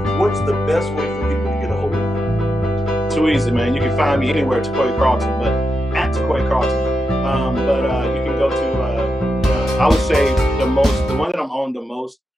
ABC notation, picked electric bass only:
X:1
M:4/4
L:1/16
Q:1/4=128
K:Clyd
V:1 name="Picked electric bass" clef=bass
G,,,3 G,,,6- G,,, D,,4 F,,,2 | G,,,3 A,,,3 G,,,6 A,,,2 F,,,2 | G,,,3 G,,,6- G,,, D,,4 C,,2- | C,,3 D,,3 C,,6 B,,,2 B,,,2 |
C,,3 C,,6- C,, C,,4 B,,,2 | C,,3 B,,, C,,4 C,,4 C,,2 C,,2 |]